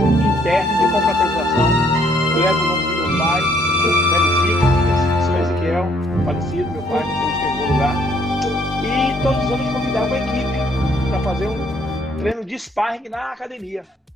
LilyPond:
<<
  \new Staff \with { instrumentName = "Violin section" } { \time 4/4 \key ees \lydian \tempo 4 = 78 << { r4 e'''2.~ | e'''2.~ e'''8 r8 | r4 d'''2.~ | d'''2.~ d'''8 r8 | } \\ { f'''1~ | f'''2.~ f'''8 r8 | g''1~ | g''2.~ g''8 r8 | } >> }
  \new Staff \with { instrumentName = "Violin section" } { \time 4/4 \key ees \lydian a''2 bes''8 c'''4. | d'''2 a''4 r4 | r4 bes''4 a''8 g''4. | ees''2 bes'4 r4 | }
  \new Staff \with { instrumentName = "Viola section" } { \time 4/4 \key ees \lydian r4 <bes f'>4 r4 <bes f'>4 | r4 <a f'>4 r4 <a f'>4 | r4 <a bes>4 r4 <bes a'>4 | r4 <d g'>4 r4 <des' g'>4 | }
  \new Staff \with { instrumentName = "Cello section" } { \clef bass \time 4/4 \key ees \lydian ees,4 r4 bes,4 r4 | f,4 r4 c,4 r4 | g,4 r4 d,4 r4 | c4 r4 ees4 r4 | }
  \new Staff \with { instrumentName = "Synth drone" } { \clef bass \time 4/4 \key ees \lydian ees,1 | f,1 | g,,1 | c,2 ees,2 | }
  \new Staff \with { instrumentName = "Double bass section" } { \clef bass \time 4/4 \key ees \lydian ees,4 r4 bes,,4 r4 | f,,4 r4 c,4 r4 | g,,4 r4 d,4 r4 | c,4 r4 ees,4 r4 | }
>>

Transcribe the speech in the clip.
interno de confraternização, que leva o nome de meu pai, velho Zica, que é o senhor Ezequiel, falecido, meu pai, Deus tem um bom lugar. E todos os anos convidava uma equipe para fazer um treino de sparring na academia,